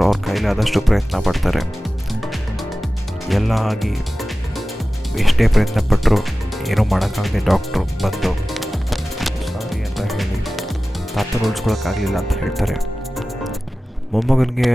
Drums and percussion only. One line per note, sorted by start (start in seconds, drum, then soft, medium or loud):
0.01 snare soft
0.01 closed hi-hat soft
0.12 closed hi-hat medium
0.26 cross-stick medium
0.26 snare soft
0.26 closed hi-hat soft
0.37 kick loud
0.37 snare loud
0.37 clap loud
0.37 closed hi-hat medium
0.51 cross-stick medium
0.51 closed hi-hat soft
0.62 closed hi-hat medium
0.75 snare soft
0.75 closed hi-hat soft
0.86 kick loud
0.86 closed hi-hat medium
1.00 snare soft
1.00 closed hi-hat soft
1.11 closed hi-hat medium
1.11 open hi-hat medium
1.24 snare soft
1.24 closed hi-hat soft
1.35 kick loud
1.35 snare loud
1.35 clap loud
1.35 closed hi-hat medium
1.49 snare medium
1.49 closed hi-hat soft
1.60 closed hi-hat medium
1.73 snare soft
1.73 closed hi-hat soft
1.85 kick loud
1.85 closed hi-hat medium
1.98 snare soft
1.98 closed hi-hat soft
2.10 closed hi-hat medium
2.23 cross-stick medium
2.23 closed hi-hat soft
2.34 kick loud
2.34 snare loud
2.34 clap loud
2.34 closed hi-hat medium
2.47 cross-stick medium
2.47 closed hi-hat soft
2.59 closed hi-hat medium
2.72 cross-stick medium
2.72 closed hi-hat soft
2.83 kick loud
2.83 closed hi-hat medium
2.97 snare medium
2.97 closed hi-hat soft
3.07 closed hi-hat medium
3.21 snare medium
3.21 closed hi-hat soft
3.32 kick loud
3.32 snare loud
3.32 clap loud
3.32 closed hi-hat medium
3.46 closed hi-hat soft
3.57 snare medium
3.57 closed hi-hat medium
3.70 closed hi-hat soft
3.81 kick loud
3.81 closed hi-hat medium
3.81 tambourine medium
3.81 shaker medium
3.95 snare soft
3.95 closed hi-hat soft
3.95 tambourine soft
3.95 shaker soft
4.06 closed hi-hat medium
4.06 open hi-hat loud
4.19 cross-stick medium
4.19 snare medium
4.19 closed hi-hat soft
4.19 tambourine medium
4.19 shaker medium
4.31 kick loud
4.31 snare loud
4.31 clap loud
4.31 closed hi-hat medium
4.31 tambourine medium
4.31 shaker medium
4.44 cross-stick medium
4.44 closed hi-hat soft
4.44 tambourine soft
4.44 shaker soft
4.55 closed hi-hat medium
4.55 open hi-hat loud
4.69 snare soft
4.69 closed hi-hat soft
4.69 tambourine medium
4.69 shaker medium
4.80 kick loud
4.80 closed hi-hat medium
4.80 tambourine medium
4.80 shaker medium
4.93 snare soft
4.93 closed hi-hat soft
4.93 tambourine soft
4.93 shaker soft
5.04 open hi-hat medium
5.04 open hi-hat loud
5.17 snare soft
5.17 closed hi-hat soft
5.17 tambourine medium
5.17 shaker medium
5.29 kick loud
5.29 snare loud
5.29 clap loud
5.29 closed hi-hat medium
5.29 shaker medium
5.42 snare medium
5.42 closed hi-hat soft
5.42 tambourine soft
5.42 shaker soft
5.53 closed hi-hat medium
5.53 open hi-hat loud
5.67 snare soft
5.67 closed hi-hat soft
5.67 tambourine medium
5.67 shaker medium
5.78 kick loud
5.78 closed hi-hat loud
5.78 closed hi-hat medium
5.78 tambourine medium
5.78 shaker medium
5.91 snare soft
5.91 closed hi-hat soft
5.91 tambourine soft
5.91 shaker soft
6.03 closed hi-hat medium
6.03 open hi-hat loud
6.16 cross-stick medium
6.16 closed hi-hat soft
6.16 tambourine medium
6.16 shaker medium
6.27 kick loud
6.27 snare loud
6.27 clap loud
6.27 closed hi-hat medium
6.27 tambourine medium
6.27 shaker medium
6.41 cross-stick medium
6.41 closed hi-hat soft
6.41 tambourine soft
6.41 shaker soft
6.52 closed hi-hat medium
6.52 open hi-hat loud
6.65 closed hi-hat soft
6.65 tambourine medium
6.65 shaker medium
6.77 kick loud
6.77 closed hi-hat medium
6.77 tambourine medium
6.77 shaker medium
6.90 snare medium
6.90 closed hi-hat soft
6.90 tambourine soft
6.90 shaker soft
7.01 closed hi-hat medium
7.01 open hi-hat loud
7.14 snare medium
7.14 closed hi-hat soft
7.14 tambourine medium
7.14 shaker medium
7.25 kick loud
7.25 snare loud
7.25 clap loud
7.25 closed hi-hat medium
7.25 tambourine medium
7.25 shaker medium
7.39 closed hi-hat soft
7.39 tambourine soft
7.39 shaker soft
7.50 snare medium
7.50 closed hi-hat medium
7.50 open hi-hat loud
7.64 closed hi-hat soft
7.64 tambourine medium
7.64 shaker medium
7.75 kick loud
7.75 closed hi-hat loud
7.75 closed hi-hat medium
7.75 tambourine medium
7.75 shaker medium
7.88 snare soft
7.88 closed hi-hat soft
7.88 tambourine soft
7.88 shaker soft
8.00 closed hi-hat medium
8.00 open hi-hat loud
8.13 cross-stick medium
8.13 snare medium
8.13 closed hi-hat soft
8.13 tambourine medium
8.13 shaker medium
8.24 kick loud
8.24 snare loud
8.24 clap loud
8.24 closed hi-hat loud
8.24 closed hi-hat medium
8.24 tambourine medium
8.24 shaker medium
8.37 cross-stick medium
8.37 closed hi-hat soft
8.37 tambourine soft
8.37 shaker soft
8.49 closed hi-hat medium
8.49 open hi-hat loud
8.62 snare soft
8.62 closed hi-hat soft
8.62 tambourine medium
8.62 shaker medium
8.73 kick loud
8.73 closed hi-hat medium
8.73 tambourine medium
8.73 shaker medium
8.86 snare soft
8.86 closed hi-hat soft
8.86 tambourine soft
8.86 shaker soft
8.98 snare medium
8.98 closed hi-hat medium
8.98 open hi-hat loud
9.05 snare medium
9.05 closed hi-hat medium
9.11 snare medium
9.11 closed hi-hat soft
9.11 closed hi-hat medium
9.11 tambourine medium
9.11 shaker medium
9.17 snare medium
9.17 closed hi-hat medium
9.22 kick loud
9.22 snare loud
9.22 clap loud
9.22 closed hi-hat medium
9.22 tambourine medium
9.22 shaker medium
9.36 snare medium
9.36 closed hi-hat soft
9.36 tambourine soft
9.36 shaker soft
9.47 closed hi-hat medium
9.47 open hi-hat loud
9.61 snare soft
9.61 closed hi-hat soft
9.61 tambourine medium
9.61 shaker medium
9.72 kick loud
9.72 closed hi-hat medium
9.72 closed hi-hat loud
9.72 tambourine medium
9.72 shaker medium
9.85 snare soft
9.85 closed hi-hat soft
9.85 tambourine soft
9.85 shaker soft
9.96 closed hi-hat medium
9.96 open hi-hat loud
10.10 cross-stick medium
10.10 closed hi-hat soft
10.10 tambourine medium
10.10 shaker medium
10.21 kick loud
10.21 snare loud
10.21 clap loud
10.21 closed hi-hat medium
10.21 tambourine medium
10.21 shaker medium
10.34 cross-stick medium
10.34 closed hi-hat soft
10.34 tambourine soft
10.34 shaker soft
10.45 clap soft
10.45 closed hi-hat medium
10.45 open hi-hat loud
10.59 cross-stick medium
10.59 closed hi-hat soft
10.59 tambourine medium
10.59 shaker medium
10.70 kick loud
10.70 closed hi-hat medium
10.70 tambourine medium
10.70 shaker medium
10.83 snare medium
10.83 closed hi-hat soft
10.83 tambourine soft
10.83 shaker soft
10.95 closed hi-hat medium
10.95 open hi-hat loud
11.08 snare medium
11.08 closed hi-hat soft
11.08 tambourine medium
11.08 shaker medium
11.19 snare loud
11.19 clap loud
11.19 closed hi-hat medium
11.19 tambourine medium
11.19 shaker medium
11.32 snare loud
11.32 closed hi-hat medium
11.32 closed hi-hat soft
11.32 tambourine soft
11.32 shaker soft
11.44 snare soft
11.44 closed hi-hat medium
11.44 open hi-hat loud
11.57 closed hi-hat soft
11.57 tambourine medium
11.57 shaker medium
11.69 crash medium
11.69 shaker medium
11.82 shaker soft
12.07 shaker medium
12.18 shaker medium
12.31 shaker soft
12.56 shaker medium
12.67 shaker medium
12.81 shaker soft
13.05 shaker medium
13.17 shaker medium
13.30 shaker soft
13.54 shaker medium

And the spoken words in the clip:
ಅವ್ರ ಕೈಲಾದಷ್ಟು ಪ್ರಯತ್ನ ಪಡ್ತಾರೆ. ಎಲ್ಲ ಆಗಿ ಎಷ್ಟೇ ಪ್ರಯತ್ನ ಪಟ್ಟರು ಏನೂ ಮಾಡೋಕ್ಕಾಗದೆ ಡಾಕ್ಟ್ರು ಬಂದು, ಸಾರಿ ಅಂತ ಹೇಳಿ ತಾತನ ಉಳಿಸ್ಕೊಳಕ್ಕಾಗಲಿಲ್ಲ ಅಂತ ಹೇಳ್ತಾರೆ. ಮೊಮ್ಮಗನಿಗೆ